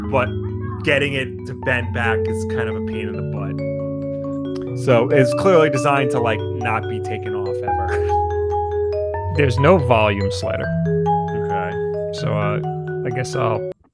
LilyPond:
\new Staff \with { instrumentName = "Marimba" } { \time 7/8 \key gis \minor \tempo 4 = 138 << { r8 fis'4 r2 | \key fis \minor r4 a'4 r4. | r4 cis''4 r4. | r4 d''4 r4. |
r4 fis''4 r4. | \key e \lydian r4 gis''4 r4. | r4 b''4 r4. | r4 gis''4 r4. |
r4 fis''4 r4. | } \\ { gis,4 b8 fis8 b8 fis'8 b8 | fis,8 a4 a8 a'8 a8 fis'8 | d8 cis'4 cis'8 cis''8 cis'8 fis'8 | b,8 d'4 d'8 d''8 d'8 a'8 |
g,8 fis'4 fis'8 fis''8 fis'8 b'8 | e,8 gis'4 gis'8 gis''8 gis'8 dis''8 | fis,8 b'4 b'8 b''8 b'8 e''8 | e8 gis'4 gis'8 gis''8 gis'8 dis''8 |
dis8 fis'4 fis'8 fis''8 fis'8 cis''8 | } >> }